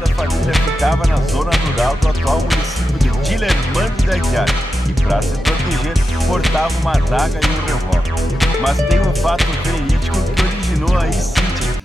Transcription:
<<
  \new Staff \with { instrumentName = "Synth pluck" } { \time 4/4 \key c \major \tempo 4 = 122 r4 r16 a'8 r2 r16 | r1 | r1 | r1 |
r4 r16 a'8 d''16 d''16 r4. r16 | r1 | }
  \new Staff \with { instrumentName = "Acid bass" } { \clef bass \time 4/4 \key c \major e,16 e,8 d16 e16 r8. e,16 d16 e,16 r16 e16 f,16 b,16 r16 | e,16 e,8 d16 e16 r8. e,16 d16 e,16 r16 e16 f,16 b,16 r16 | e,16 e,8 d16 e16 r8. e,16 d16 e,16 r16 e16 f,16 b,16 r16 | e,16 e,8 d16 e16 r8. e,16 d16 e,16 r16 e16 f,16 b,16 r16 |
e,16 e,8 d16 e16 r8. e,16 d16 e,16 r16 e16 f,16 b,16 r16 | e,16 e,8 d16 e16 r8. e,16 d16 e,16 r16 e16 f,16 b,16 r16 | }
  \new Staff \with { instrumentName = "Analog synth bass" } { \clef bass \time 4/4 \key c \major r8 e,,16 e,,16 r8 b,,16 r8 e,,16 e,,16 r8. e,,16 r16 | r8 e,,16 e,,16 r8 b,,16 r8 e,,16 e,,16 r8. e,,16 r16 | r8 e,,16 e,,16 r8 b,,16 r8 e,,16 e,,16 r8. e,,16 r16 | r8 e,,16 e,,16 r8 b,,16 r8 e,,16 e,,16 r8. e,,16 r16 |
r8 e,,16 e,,16 r8 b,,16 r8 e,,16 e,,16 r8. e,,16 r16 | r8 e,,16 e,,16 r8 b,,16 r8 e,,16 e,,16 r8. e,,16 r16 | }
  \new DrumStaff \with { instrumentName = "Drums" } \drummode { \time 4/4 <hh bd>16 hh16 hho16 <hh bd toml>16 <hc hh bd>16 hh16 hho16 <hh toml>16 <hh bd>16 <hh toml>16 hho16 hh16 <hc hh bd>16 <hc hh toml>16 hho16 hh16 | <hh bd>16 hh16 hho16 hh16 <hc hh bd>16 hh16 hho16 <hh toml>16 <hh bd toml>16 hh16 hho16 hh16 <hc hh bd>16 hh16 hho16 hh16 | <hh bd>16 hh16 hho16 <hh bd toml>16 <hc hh bd>16 hh16 hho16 <hh toml>16 <hh bd>16 <hh toml>16 hho16 hh16 <hc hh bd>16 <hc hh toml>16 hho16 hh16 | <cymc hh bd>16 hh16 hho16 hh16 <hc hh bd>16 hh16 hho16 <hh toml>16 <hh bd toml>16 hh16 hho16 hh16 <hc hh bd>16 hh16 hho16 hh16 |
<hh bd>16 hh16 hho16 <hh bd toml>16 <hc hh bd>16 hh16 hho16 <hh toml>16 <hh bd>16 <hh toml>16 hho16 hh16 <hc hh bd>16 <hc hh toml>16 hho16 hh16 | <hh bd>16 hh16 hho16 hh16 <hc hh bd>16 hh16 hho16 <hh toml>16 <hh bd toml>16 hh16 hho16 hh16 <hc hh bd>16 hh16 hho16 hh16 | }
>>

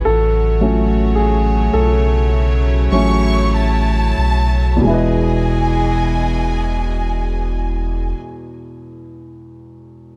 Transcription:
<<
  \new Staff \with { instrumentName = "Violin section" } { \time 4/4 \key e \major \tempo 4 = 45 r2 r8 cis'''8 a''4 | gis''1 | }
  \new Staff \with { instrumentName = "Upright piano" } { \time 4/4 \key e \major a'4 gis'8 a'4 r4. | r1 | }
  \new Staff \with { instrumentName = "Upright piano" } { \time 4/4 \key e \major r8 <fis a cis'>8 r4. <fis a cis'>8 r4 | <e, b, gis e' b' dis''>1 | }
  \new Staff \with { instrumentName = "String section" } { \time 4/4 \key e \major << { <cis fis a cis''>1 | <b, e gis gis' dis''>1 | } \\ { fis'2 e'2 | r1 | } >> }
  \new Staff \with { instrumentName = "Sub bass" } { \clef bass \time 4/4 \key e \major a,,4. b,,4 a,,4 b,,8 | e,,1 | }
>>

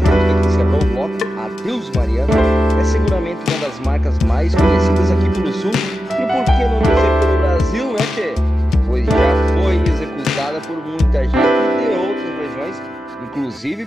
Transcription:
<<
  \new Staff \with { instrumentName = "Grand piano" } { \time 6/8 \key d \mixolydian \tempo 4. = 53 << { r2. | r2. | r2 e''16 fis''16 g''8 | r2. |
r2. | r2. | } \\ { <fis g d' e' fis' b'>2. | <a d' e' g' c''>2. | <fis g d' e' b'>2. | <a d' e' g' b' c''>2. |
<a d' e' g' b'>2. | <c' d' e' g' b'>2. | } >> }
  \new Staff \with { instrumentName = "Analog synth bass" } { \clef bass \time 6/8 \key d \mixolydian e,4 c,8 r4 c,8 | d,4 d,8 r8 d,8 d,8 | e,4 c,8 r4 c,8 | d,4 d,8 r8 d,8 c,8 |
d,4 b,,8 r4 b,,8 | r2. | }
  \new DrumStaff \with { instrumentName = "Drums" } \drummode { \time 6/8 <hh bd>8 hh8 <hh bd>8 <hh ss>8 hh8 <hh bd>8 | <hh bd>8 hh8 <hh bd>8 <hh sn>8 hh8 <hh bd>8 | <hh bd>8 hh8 hh8 <hh sn>8 hh8 <hh bd>8 | <hh bd>8 hh8 <hh bd>8 <hh sn>8 hh8 <hh bd>8 |
<hh bd>8 hh8 <hh bd>8 <hh sn>8 hh8 <hh bd>8 | r4. r4. | }
>>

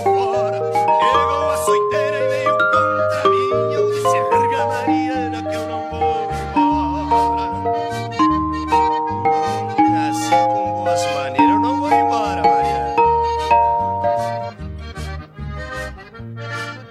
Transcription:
\new Staff \with { instrumentName = "Celesta" } { \time 3/4 \key ees \major \tempo 4 = 113 << { g''4~ g''16 aes''16 bes''16 c'''16 d'''4 | c'''4. d'''16 f'''16 ees'''4 | d'''4. c'''8 bes''4 | g''2 g''4 |
bes''4 bes''2 | c'''4 bes''4 g''4 | aes''4 aes''2 | bes''4 aes''4 aes''4 |
\key bes \major bes''4 bes''2 | } \\ { g'8 ees''8 bes'8 ees''8 bes'8 ees''8 | aes'8 ees''8 c''8 ees''8 c''8 ees''8 | g'8 <bes' ees''>8 aes'8 <c'' f''>8 bes'8 <d'' aes''>8 | ees'8 g''8 ees''8 g''8 bes'8 g''8 |
d'4 <bes' f''>4 <bes' f''>4 | ees'4 <bes' g''>4 bes'4 | ees'4 <c'' f''>4 <c'' f''>4 | d'4 <bes' f''>4 <bes' f''>4 |
bes'4 <d'' f''>4 <d'' f''>4 | } >> }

